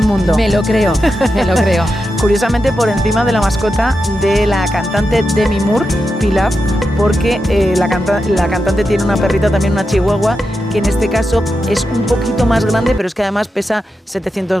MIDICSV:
0, 0, Header, 1, 6, 480
1, 0, Start_track
1, 0, Tempo, 618557
1, 17, Time_signature, 4, 2, 24, 8
1, 10072, End_track
2, 0, Start_track
2, 0, Title_t, "Synth texture"
2, 0, Program_c, 0, 99
2, 0, Note_on_c, 0, 81, 79
2, 10072, Note_off_c, 0, 81, 0
2, 10072, End_track
3, 0, Start_track
3, 0, Title_t, "Tine electric piano"
3, 0, Program_c, 1, 4
3, 4542, Note_on_c, 1, 57, 66
3, 4556, Note_on_c, 1, 62, 64
3, 4571, Note_on_c, 1, 64, 63
3, 4587, Note_on_c, 1, 66, 63
3, 4601, Note_on_c, 1, 72, 76
3, 5494, Note_off_c, 1, 57, 0
3, 5501, Note_off_c, 1, 62, 0
3, 5506, Note_on_c, 1, 57, 71
3, 5508, Note_off_c, 1, 64, 0
3, 5516, Note_off_c, 1, 66, 0
3, 5520, Note_on_c, 1, 62, 65
3, 5523, Note_off_c, 1, 72, 0
3, 5535, Note_on_c, 1, 64, 63
3, 5550, Note_on_c, 1, 66, 64
3, 5566, Note_on_c, 1, 72, 81
3, 6456, Note_off_c, 1, 57, 0
3, 6462, Note_off_c, 1, 62, 0
3, 6464, Note_on_c, 1, 57, 78
3, 6470, Note_off_c, 1, 64, 0
3, 6478, Note_off_c, 1, 66, 0
3, 6479, Note_on_c, 1, 62, 77
3, 6485, Note_off_c, 1, 72, 0
3, 6496, Note_on_c, 1, 64, 76
3, 6510, Note_on_c, 1, 66, 74
3, 6525, Note_on_c, 1, 72, 94
3, 7060, Note_off_c, 1, 57, 0
3, 7068, Note_off_c, 1, 62, 0
3, 7076, Note_off_c, 1, 64, 0
3, 7078, Note_on_c, 1, 57, 78
3, 7083, Note_off_c, 1, 66, 0
3, 7091, Note_off_c, 1, 72, 0
3, 7092, Note_on_c, 1, 62, 76
3, 7107, Note_on_c, 1, 64, 72
3, 7122, Note_on_c, 1, 66, 74
3, 7138, Note_on_c, 1, 72, 91
3, 7669, Note_off_c, 1, 57, 0
3, 7676, Note_off_c, 1, 62, 0
3, 7683, Note_off_c, 1, 64, 0
3, 7691, Note_off_c, 1, 66, 0
3, 7699, Note_off_c, 1, 72, 0
3, 8383, Note_on_c, 1, 57, 71
3, 8398, Note_on_c, 1, 60, 65
3, 8413, Note_on_c, 1, 64, 65
3, 8430, Note_on_c, 1, 67, 67
3, 8444, Note_on_c, 1, 71, 81
3, 9334, Note_off_c, 1, 57, 0
3, 9341, Note_off_c, 1, 60, 0
3, 9345, Note_on_c, 1, 57, 73
3, 9349, Note_off_c, 1, 64, 0
3, 9357, Note_off_c, 1, 67, 0
3, 9359, Note_on_c, 1, 60, 67
3, 9365, Note_off_c, 1, 71, 0
3, 9376, Note_on_c, 1, 64, 72
3, 9389, Note_on_c, 1, 67, 71
3, 9405, Note_on_c, 1, 71, 88
3, 10072, Note_off_c, 1, 57, 0
3, 10072, Note_off_c, 1, 60, 0
3, 10072, Note_off_c, 1, 64, 0
3, 10072, Note_off_c, 1, 67, 0
3, 10072, Note_off_c, 1, 71, 0
3, 10072, End_track
4, 0, Start_track
4, 0, Title_t, "Analog synth pad"
4, 0, Program_c, 2, 89
4, 0, Note_on_c, 2, 48, 74
4, 0, Note_on_c, 2, 57, 64
4, 12, Note_on_c, 2, 64, 79
4, 14, Note_on_c, 2, 55, 70
4, 1916, Note_off_c, 2, 64, 0
4, 1936, Note_on_c, 2, 62, 78
4, 3825, Note_off_c, 2, 55, 0
4, 3829, Note_off_c, 2, 48, 0
4, 3829, Note_off_c, 2, 57, 0
4, 3855, Note_on_c, 2, 48, 73
4, 3857, Note_on_c, 2, 54, 63
4, 3858, Note_on_c, 2, 57, 69
4, 5745, Note_off_c, 2, 62, 0
4, 5775, Note_on_c, 2, 64, 84
4, 7666, Note_off_c, 2, 54, 0
4, 7693, Note_on_c, 2, 55, 70
4, 9587, Note_off_c, 2, 57, 0
4, 9613, Note_on_c, 2, 71, 72
4, 10072, Note_off_c, 2, 48, 0
4, 10072, Note_off_c, 2, 55, 0
4, 10072, Note_off_c, 2, 64, 0
4, 10072, Note_off_c, 2, 71, 0
4, 10072, End_track
5, 0, Start_track
5, 0, Title_t, "Upright bass"
5, 0, Program_c, 3, 32
5, 16, Note_on_c, 3, 33, 90
5, 339, Note_off_c, 3, 33, 0
5, 386, Note_on_c, 3, 33, 81
5, 695, Note_off_c, 3, 33, 0
5, 734, Note_on_c, 3, 33, 89
5, 836, Note_off_c, 3, 33, 0
5, 1104, Note_on_c, 3, 40, 86
5, 1414, Note_off_c, 3, 40, 0
5, 1449, Note_on_c, 3, 33, 87
5, 1775, Note_off_c, 3, 33, 0
5, 1935, Note_on_c, 3, 33, 93
5, 2258, Note_off_c, 3, 33, 0
5, 2304, Note_on_c, 3, 33, 83
5, 2614, Note_off_c, 3, 33, 0
5, 2653, Note_on_c, 3, 33, 86
5, 2755, Note_off_c, 3, 33, 0
5, 3025, Note_on_c, 3, 40, 88
5, 3335, Note_off_c, 3, 40, 0
5, 3374, Note_on_c, 3, 33, 86
5, 3697, Note_off_c, 3, 33, 0
5, 3858, Note_on_c, 3, 38, 90
5, 4179, Note_off_c, 3, 38, 0
5, 4226, Note_on_c, 3, 38, 82
5, 4535, Note_off_c, 3, 38, 0
5, 4572, Note_on_c, 3, 38, 85
5, 4675, Note_off_c, 3, 38, 0
5, 4947, Note_on_c, 3, 33, 84
5, 5256, Note_off_c, 3, 33, 0
5, 5294, Note_on_c, 3, 38, 90
5, 5617, Note_off_c, 3, 38, 0
5, 5780, Note_on_c, 3, 38, 90
5, 6100, Note_off_c, 3, 38, 0
5, 6148, Note_on_c, 3, 38, 83
5, 6456, Note_off_c, 3, 38, 0
5, 6496, Note_on_c, 3, 38, 90
5, 6597, Note_off_c, 3, 38, 0
5, 6870, Note_on_c, 3, 33, 88
5, 7177, Note_off_c, 3, 33, 0
5, 7215, Note_on_c, 3, 38, 94
5, 7538, Note_off_c, 3, 38, 0
5, 7698, Note_on_c, 3, 33, 99
5, 8019, Note_off_c, 3, 33, 0
5, 8066, Note_on_c, 3, 33, 87
5, 8375, Note_off_c, 3, 33, 0
5, 8416, Note_on_c, 3, 33, 88
5, 8517, Note_off_c, 3, 33, 0
5, 8785, Note_on_c, 3, 40, 86
5, 9095, Note_off_c, 3, 40, 0
5, 9134, Note_on_c, 3, 33, 92
5, 9457, Note_off_c, 3, 33, 0
5, 9617, Note_on_c, 3, 33, 100
5, 9939, Note_off_c, 3, 33, 0
5, 9985, Note_on_c, 3, 33, 85
5, 10072, Note_off_c, 3, 33, 0
5, 10072, End_track
6, 0, Start_track
6, 0, Title_t, "Drums"
6, 16, Note_on_c, 9, 63, 84
6, 17, Note_on_c, 9, 36, 115
6, 19, Note_on_c, 9, 69, 42
6, 93, Note_off_c, 9, 63, 0
6, 94, Note_off_c, 9, 36, 0
6, 97, Note_off_c, 9, 69, 0
6, 140, Note_on_c, 9, 64, 85
6, 150, Note_on_c, 9, 69, 21
6, 218, Note_off_c, 9, 64, 0
6, 228, Note_off_c, 9, 69, 0
6, 258, Note_on_c, 9, 69, 72
6, 336, Note_off_c, 9, 69, 0
6, 389, Note_on_c, 9, 69, 31
6, 467, Note_off_c, 9, 69, 0
6, 498, Note_on_c, 9, 69, 43
6, 576, Note_off_c, 9, 69, 0
6, 623, Note_on_c, 9, 63, 63
6, 628, Note_on_c, 9, 69, 20
6, 701, Note_off_c, 9, 63, 0
6, 705, Note_off_c, 9, 69, 0
6, 735, Note_on_c, 9, 69, 77
6, 812, Note_off_c, 9, 69, 0
6, 866, Note_on_c, 9, 69, 33
6, 943, Note_off_c, 9, 69, 0
6, 975, Note_on_c, 9, 69, 43
6, 977, Note_on_c, 9, 36, 103
6, 1052, Note_off_c, 9, 69, 0
6, 1054, Note_off_c, 9, 36, 0
6, 1102, Note_on_c, 9, 69, 20
6, 1180, Note_off_c, 9, 69, 0
6, 1212, Note_on_c, 9, 64, 76
6, 1213, Note_on_c, 9, 69, 74
6, 1289, Note_off_c, 9, 64, 0
6, 1291, Note_off_c, 9, 69, 0
6, 1339, Note_on_c, 9, 63, 80
6, 1343, Note_on_c, 9, 69, 34
6, 1417, Note_off_c, 9, 63, 0
6, 1421, Note_off_c, 9, 69, 0
6, 1452, Note_on_c, 9, 69, 42
6, 1530, Note_off_c, 9, 69, 0
6, 1581, Note_on_c, 9, 69, 20
6, 1659, Note_off_c, 9, 69, 0
6, 1693, Note_on_c, 9, 69, 81
6, 1696, Note_on_c, 9, 36, 102
6, 1771, Note_off_c, 9, 69, 0
6, 1774, Note_off_c, 9, 36, 0
6, 1824, Note_on_c, 9, 69, 34
6, 1901, Note_off_c, 9, 69, 0
6, 1931, Note_on_c, 9, 63, 72
6, 1936, Note_on_c, 9, 36, 101
6, 1936, Note_on_c, 9, 69, 42
6, 2009, Note_off_c, 9, 63, 0
6, 2013, Note_off_c, 9, 36, 0
6, 2014, Note_off_c, 9, 69, 0
6, 2066, Note_on_c, 9, 69, 22
6, 2070, Note_on_c, 9, 64, 79
6, 2144, Note_off_c, 9, 69, 0
6, 2148, Note_off_c, 9, 64, 0
6, 2176, Note_on_c, 9, 69, 72
6, 2253, Note_off_c, 9, 69, 0
6, 2308, Note_on_c, 9, 64, 81
6, 2309, Note_on_c, 9, 69, 29
6, 2386, Note_off_c, 9, 64, 0
6, 2386, Note_off_c, 9, 69, 0
6, 2418, Note_on_c, 9, 69, 42
6, 2495, Note_off_c, 9, 69, 0
6, 2543, Note_on_c, 9, 63, 68
6, 2551, Note_on_c, 9, 69, 20
6, 2621, Note_off_c, 9, 63, 0
6, 2628, Note_off_c, 9, 69, 0
6, 2659, Note_on_c, 9, 69, 80
6, 2737, Note_off_c, 9, 69, 0
6, 2787, Note_on_c, 9, 36, 51
6, 2787, Note_on_c, 9, 69, 33
6, 2865, Note_off_c, 9, 36, 0
6, 2865, Note_off_c, 9, 69, 0
6, 2896, Note_on_c, 9, 36, 104
6, 2899, Note_on_c, 9, 69, 46
6, 2973, Note_off_c, 9, 36, 0
6, 2976, Note_off_c, 9, 69, 0
6, 3030, Note_on_c, 9, 69, 21
6, 3108, Note_off_c, 9, 69, 0
6, 3136, Note_on_c, 9, 36, 52
6, 3136, Note_on_c, 9, 69, 77
6, 3213, Note_off_c, 9, 69, 0
6, 3214, Note_off_c, 9, 36, 0
6, 3267, Note_on_c, 9, 63, 81
6, 3270, Note_on_c, 9, 69, 32
6, 3344, Note_off_c, 9, 63, 0
6, 3348, Note_off_c, 9, 69, 0
6, 3380, Note_on_c, 9, 69, 43
6, 3458, Note_off_c, 9, 69, 0
6, 3515, Note_on_c, 9, 69, 21
6, 3593, Note_off_c, 9, 69, 0
6, 3621, Note_on_c, 9, 69, 71
6, 3699, Note_off_c, 9, 69, 0
6, 3755, Note_on_c, 9, 69, 33
6, 3833, Note_off_c, 9, 69, 0
6, 3855, Note_on_c, 9, 63, 82
6, 3857, Note_on_c, 9, 36, 112
6, 3863, Note_on_c, 9, 69, 43
6, 3932, Note_off_c, 9, 63, 0
6, 3935, Note_off_c, 9, 36, 0
6, 3940, Note_off_c, 9, 69, 0
6, 3985, Note_on_c, 9, 64, 86
6, 3996, Note_on_c, 9, 69, 20
6, 4063, Note_off_c, 9, 64, 0
6, 4074, Note_off_c, 9, 69, 0
6, 4106, Note_on_c, 9, 69, 76
6, 4183, Note_off_c, 9, 69, 0
6, 4233, Note_on_c, 9, 37, 66
6, 4236, Note_on_c, 9, 69, 31
6, 4311, Note_off_c, 9, 37, 0
6, 4314, Note_off_c, 9, 69, 0
6, 4342, Note_on_c, 9, 69, 42
6, 4420, Note_off_c, 9, 69, 0
6, 4463, Note_on_c, 9, 63, 66
6, 4474, Note_on_c, 9, 69, 20
6, 4540, Note_off_c, 9, 63, 0
6, 4552, Note_off_c, 9, 69, 0
6, 4579, Note_on_c, 9, 69, 77
6, 4656, Note_off_c, 9, 69, 0
6, 4712, Note_on_c, 9, 69, 30
6, 4789, Note_off_c, 9, 69, 0
6, 4817, Note_on_c, 9, 36, 105
6, 4818, Note_on_c, 9, 69, 42
6, 4895, Note_off_c, 9, 36, 0
6, 4896, Note_off_c, 9, 69, 0
6, 4948, Note_on_c, 9, 69, 20
6, 5026, Note_off_c, 9, 69, 0
6, 5055, Note_on_c, 9, 69, 69
6, 5058, Note_on_c, 9, 64, 66
6, 5133, Note_off_c, 9, 69, 0
6, 5136, Note_off_c, 9, 64, 0
6, 5184, Note_on_c, 9, 63, 74
6, 5186, Note_on_c, 9, 69, 30
6, 5262, Note_off_c, 9, 63, 0
6, 5264, Note_off_c, 9, 69, 0
6, 5291, Note_on_c, 9, 37, 71
6, 5294, Note_on_c, 9, 69, 44
6, 5369, Note_off_c, 9, 37, 0
6, 5371, Note_off_c, 9, 69, 0
6, 5425, Note_on_c, 9, 69, 20
6, 5502, Note_off_c, 9, 69, 0
6, 5535, Note_on_c, 9, 69, 72
6, 5538, Note_on_c, 9, 36, 95
6, 5612, Note_off_c, 9, 69, 0
6, 5616, Note_off_c, 9, 36, 0
6, 5668, Note_on_c, 9, 69, 31
6, 5746, Note_off_c, 9, 69, 0
6, 5775, Note_on_c, 9, 63, 68
6, 5777, Note_on_c, 9, 69, 40
6, 5780, Note_on_c, 9, 36, 105
6, 5853, Note_off_c, 9, 63, 0
6, 5855, Note_off_c, 9, 69, 0
6, 5857, Note_off_c, 9, 36, 0
6, 5901, Note_on_c, 9, 64, 78
6, 5908, Note_on_c, 9, 69, 20
6, 5979, Note_off_c, 9, 64, 0
6, 5986, Note_off_c, 9, 69, 0
6, 6018, Note_on_c, 9, 69, 71
6, 6095, Note_off_c, 9, 69, 0
6, 6146, Note_on_c, 9, 37, 69
6, 6148, Note_on_c, 9, 69, 29
6, 6223, Note_off_c, 9, 37, 0
6, 6226, Note_off_c, 9, 69, 0
6, 6257, Note_on_c, 9, 69, 39
6, 6334, Note_off_c, 9, 69, 0
6, 6386, Note_on_c, 9, 63, 61
6, 6390, Note_on_c, 9, 69, 20
6, 6463, Note_off_c, 9, 63, 0
6, 6468, Note_off_c, 9, 69, 0
6, 6496, Note_on_c, 9, 69, 72
6, 6574, Note_off_c, 9, 69, 0
6, 6630, Note_on_c, 9, 36, 53
6, 6633, Note_on_c, 9, 69, 29
6, 6708, Note_off_c, 9, 36, 0
6, 6710, Note_off_c, 9, 69, 0
6, 6739, Note_on_c, 9, 36, 101
6, 6740, Note_on_c, 9, 69, 41
6, 6816, Note_off_c, 9, 36, 0
6, 6817, Note_off_c, 9, 69, 0
6, 6871, Note_on_c, 9, 69, 19
6, 6949, Note_off_c, 9, 69, 0
6, 6978, Note_on_c, 9, 69, 72
6, 7055, Note_off_c, 9, 69, 0
6, 7105, Note_on_c, 9, 63, 83
6, 7110, Note_on_c, 9, 69, 32
6, 7183, Note_off_c, 9, 63, 0
6, 7187, Note_off_c, 9, 69, 0
6, 7216, Note_on_c, 9, 37, 74
6, 7219, Note_on_c, 9, 69, 42
6, 7294, Note_off_c, 9, 37, 0
6, 7297, Note_off_c, 9, 69, 0
6, 7348, Note_on_c, 9, 69, 19
6, 7426, Note_off_c, 9, 69, 0
6, 7457, Note_on_c, 9, 69, 71
6, 7534, Note_off_c, 9, 69, 0
6, 7590, Note_on_c, 9, 69, 33
6, 7668, Note_off_c, 9, 69, 0
6, 7692, Note_on_c, 9, 63, 85
6, 7697, Note_on_c, 9, 69, 37
6, 7699, Note_on_c, 9, 36, 96
6, 7770, Note_off_c, 9, 63, 0
6, 7774, Note_off_c, 9, 69, 0
6, 7776, Note_off_c, 9, 36, 0
6, 7822, Note_on_c, 9, 64, 80
6, 7829, Note_on_c, 9, 69, 21
6, 7899, Note_off_c, 9, 64, 0
6, 7906, Note_off_c, 9, 69, 0
6, 7937, Note_on_c, 9, 69, 69
6, 8014, Note_off_c, 9, 69, 0
6, 8066, Note_on_c, 9, 37, 68
6, 8069, Note_on_c, 9, 69, 29
6, 8143, Note_off_c, 9, 37, 0
6, 8146, Note_off_c, 9, 69, 0
6, 8178, Note_on_c, 9, 69, 40
6, 8255, Note_off_c, 9, 69, 0
6, 8306, Note_on_c, 9, 63, 59
6, 8310, Note_on_c, 9, 69, 20
6, 8384, Note_off_c, 9, 63, 0
6, 8388, Note_off_c, 9, 69, 0
6, 8414, Note_on_c, 9, 69, 75
6, 8492, Note_off_c, 9, 69, 0
6, 8545, Note_on_c, 9, 69, 31
6, 8623, Note_off_c, 9, 69, 0
6, 8657, Note_on_c, 9, 69, 41
6, 8658, Note_on_c, 9, 36, 100
6, 8735, Note_off_c, 9, 69, 0
6, 8736, Note_off_c, 9, 36, 0
6, 8790, Note_on_c, 9, 69, 20
6, 8867, Note_off_c, 9, 69, 0
6, 8895, Note_on_c, 9, 69, 68
6, 8897, Note_on_c, 9, 64, 72
6, 8972, Note_off_c, 9, 69, 0
6, 8975, Note_off_c, 9, 64, 0
6, 9025, Note_on_c, 9, 63, 81
6, 9028, Note_on_c, 9, 69, 30
6, 9102, Note_off_c, 9, 63, 0
6, 9105, Note_off_c, 9, 69, 0
6, 9131, Note_on_c, 9, 37, 75
6, 9134, Note_on_c, 9, 69, 40
6, 9208, Note_off_c, 9, 37, 0
6, 9211, Note_off_c, 9, 69, 0
6, 9267, Note_on_c, 9, 69, 19
6, 9345, Note_off_c, 9, 69, 0
6, 9374, Note_on_c, 9, 69, 75
6, 9377, Note_on_c, 9, 36, 102
6, 9452, Note_off_c, 9, 69, 0
6, 9455, Note_off_c, 9, 36, 0
6, 9507, Note_on_c, 9, 69, 30
6, 9585, Note_off_c, 9, 69, 0
6, 9606, Note_on_c, 9, 63, 77
6, 9614, Note_on_c, 9, 69, 41
6, 9617, Note_on_c, 9, 36, 107
6, 9684, Note_off_c, 9, 63, 0
6, 9692, Note_off_c, 9, 69, 0
6, 9695, Note_off_c, 9, 36, 0
6, 9745, Note_on_c, 9, 69, 22
6, 9746, Note_on_c, 9, 64, 93
6, 9823, Note_off_c, 9, 69, 0
6, 9824, Note_off_c, 9, 64, 0
6, 9851, Note_on_c, 9, 69, 71
6, 9929, Note_off_c, 9, 69, 0
6, 9981, Note_on_c, 9, 37, 76
6, 9984, Note_on_c, 9, 69, 28
6, 10059, Note_off_c, 9, 37, 0
6, 10062, Note_off_c, 9, 69, 0
6, 10072, End_track
0, 0, End_of_file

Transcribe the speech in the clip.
mundo. Me lo creo, me lo creo. Curiosamente por encima de la mascota de la cantante Demi Moore, Pilaf, porque eh, la, la cantante tiene una perrita, también una chihuahua, que en este caso es un poquito más grande, pero es que además pesa 700